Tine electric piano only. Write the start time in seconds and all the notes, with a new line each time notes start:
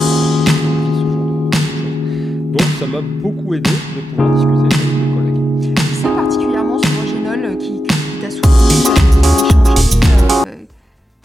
Already playing: D#3 A#3 C#4 F4 F#4 G#4
4.18 C#3 A#3 D#4 F4 G#4
6.03 C4 D#4 F4 G#4
8.43 C#4 F4 F#4 G#4
8.85 C#4 F4 F#4 G#4
9.23 C#4 F4 F#4 G#4
9.64 C#4 F4 F#4 G#4
10.02 C#4 F4 F#4 A#4
10.29 C#4 F4 F#4 G#4